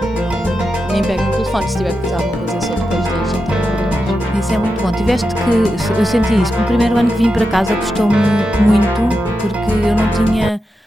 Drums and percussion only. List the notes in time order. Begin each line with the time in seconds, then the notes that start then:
0.02 high conga, maracas
0.16 cowbell, high conga, low agogo, maracas
0.30 high conga, low agogo
0.45 cowbell, high conga, low timbale, maracas
0.59 cowbell, high conga, low agogo, maracas
0.74 cowbell, high conga, low agogo, maracas
0.89 high conga, maracas
1.03 cowbell, high conga, low agogo, maracas
1.17 cowbell, high conga, low conga, low agogo, maracas
1.32 cowbell, high conga, low conga, maracas
1.47 high conga, low agogo
1.61 cowbell, high conga, low agogo, maracas
1.75 cowbell, high conga, maracas
1.89 cowbell, high bongo, high conga, low agogo, maracas
2.04 high bongo, high conga, low agogo, maracas
2.19 cowbell, high conga, low agogo, maracas
2.33 low bongo, high conga, maracas
2.48 cowbell, low bongo, high conga, low agogo, maracas
2.62 low bongo, high conga, high timbale, low agogo, maracas
2.73 cowbell, low bongo, high timbale
2.77 high conga, maracas
2.81 low timbale
2.90 cowbell, low bongo, high conga, low timbale, low agogo, maracas
3.05 cowbell, high conga, low agogo, maracas
3.20 high conga
3.34 cowbell, high conga, low agogo, maracas
3.49 cowbell, high conga, low conga, low agogo, maracas
3.63 cowbell, maracas
3.77 high conga, low agogo
3.91 cowbell, high conga, low timbale, low agogo, maracas
4.06 cowbell, high conga, maracas
4.20 cowbell, low agogo, maracas
4.35 high conga, low agogo
4.49 cowbell, high conga, low agogo, maracas
4.65 high conga, maracas
4.78 cowbell, high conga, low agogo, maracas
4.93 high conga, low agogo
5.07 cowbell, high conga, maracas
5.21 cowbell, high conga, low agogo, maracas
5.35 cowbell, high conga, low agogo, maracas
5.51 high conga, maracas
5.65 cowbell, high conga, low agogo, maracas
5.79 cowbell, high conga, low conga, low agogo, maracas
5.93 cowbell, high conga, maracas
6.09 high conga, low agogo
6.23 cowbell, high conga, low agogo, maracas
6.37 cowbell, high conga, maracas
6.51 cowbell, high conga, low agogo, maracas
6.66 high conga, low agogo
6.80 cowbell, high conga, low agogo, maracas
6.95 high conga, maracas
7.09 cowbell, high conga, low agogo, maracas
7.23 high conga, low agogo
7.37 cowbell, high conga, maracas
7.52 cowbell, high conga, low agogo, maracas
7.66 cowbell, high conga, low agogo, maracas
7.81 high conga, maracas
7.95 cowbell, high conga, low agogo, maracas
8.10 cowbell, high conga, low conga, low agogo, maracas
8.24 cowbell, high conga, low conga, maracas
8.39 high conga, low agogo
8.53 cowbell, high conga, low timbale, low agogo, maracas
8.68 cowbell, high conga, maracas
8.81 cowbell, low agogo, maracas
8.96 high conga, low agogo
9.11 cowbell, high conga, low agogo, maracas
9.25 maracas
9.39 cowbell, high conga, low agogo, maracas
9.54 high conga, low agogo
9.68 cowbell, high conga, low timbale, maracas
9.83 cowbell, low agogo, maracas
9.97 cowbell, high conga, low agogo, maracas
10.12 high conga, maracas
10.26 cowbell, high conga, low agogo, maracas
10.41 cowbell, high conga, low conga, low agogo, maracas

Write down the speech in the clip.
Não, nem pego no telefone. Se tiver que fazer alguma coisa é só depois deles já estarem a dormir. Isso é muito bom. Tiveste que. Eu senti isso, que no primeiro ano que vim para casa custou-me muito, porque eu não tinha